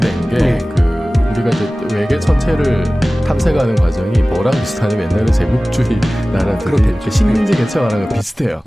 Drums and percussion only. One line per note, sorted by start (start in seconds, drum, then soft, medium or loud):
0.02 snare loud
0.02 closed hi-hat medium
0.23 closed hi-hat soft
0.40 closed hi-hat medium
0.60 closed hi-hat medium
0.77 kick loud
0.77 closed hi-hat medium
1.15 kick loud
1.15 closed hi-hat medium
1.35 closed hi-hat soft
1.52 snare loud
1.52 closed hi-hat medium
1.90 closed hi-hat medium
2.10 closed hi-hat soft
2.27 kick loud
2.27 closed hi-hat medium
2.65 closed hi-hat medium
2.85 closed hi-hat medium
3.02 snare loud
3.02 closed hi-hat medium
3.23 closed hi-hat soft
3.40 kick medium
3.40 closed hi-hat medium
3.60 closed hi-hat soft
3.77 kick loud
3.77 closed hi-hat medium
3.97 closed hi-hat soft
4.15 kick loud
4.15 closed hi-hat medium
4.35 closed hi-hat soft
4.52 snare loud
4.52 closed hi-hat medium
4.73 closed hi-hat soft
4.90 closed hi-hat medium
5.10 closed hi-hat soft
5.28 kick loud
5.28 closed hi-hat medium
5.65 closed hi-hat medium
5.85 closed hi-hat soft
6.03 snare loud
6.03 closed hi-hat medium
6.23 closed hi-hat soft
6.40 closed hi-hat medium
6.60 closed hi-hat medium
6.77 kick loud
6.77 closed hi-hat medium
7.15 kick loud
7.15 closed hi-hat medium
7.35 closed hi-hat medium
7.52 snare loud
7.52 closed hi-hat medium
7.90 closed hi-hat medium
8.10 closed hi-hat medium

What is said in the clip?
된게 네. 그 우리가 이제 외계 천체를 탐색하는 과정이 뭐랑 비슷하냐면 옛날에 제국주의 나라들이 그렇겠죠. 이렇게 식민지 개척하는 거 비슷해요.